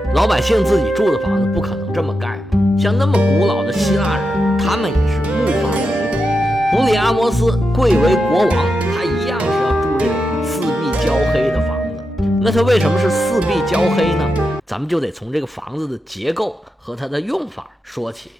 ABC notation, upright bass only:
X:1
M:4/4
L:1/8
Q:1/4=99
K:Cm
V:1 name="Upright bass" clef=bass
C,,4 G,, G,,3 | [K:Gm] G,,4 D,,2 E,,2 | D,,4 A,,,2 A,,,2 | B,,,4 F,,2 F,,2 |
E,,4 B,,,2 D,,2 | G,,4 D,,2 D,,2 |]